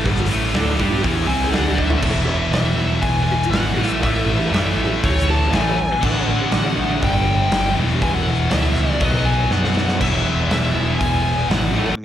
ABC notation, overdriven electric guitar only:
X:1
M:4/4
L:1/8
Q:1/4=120
K:A
V:1 name="Overdriven electric guitar" clef=bass
[=G,,D,=G,] [A,,E,A,] [D,A,D] [G,D=G] [E,B,E] [=C,G,=C] [D,A,D]2 | [E,,B,,E,]3 [E,,B,,E,]3 [E,,B,,E,] [A,,E,A,]- | [A,,E,A,]2 [A,,E,A,]3 [A,,E,A,]2 z | [D,A,D]3 [D,A,D] [=G,,D,=G,]3 [E,,B,,E,]- |
[E,,B,,E,]2 [E,,B,,E,]2 [B,,F,B,]3 [B,,F,B,] | [E,,B,,E,]3 [E,,B,,E,]3 [E,,B,,E,] [A,,E,A,] |]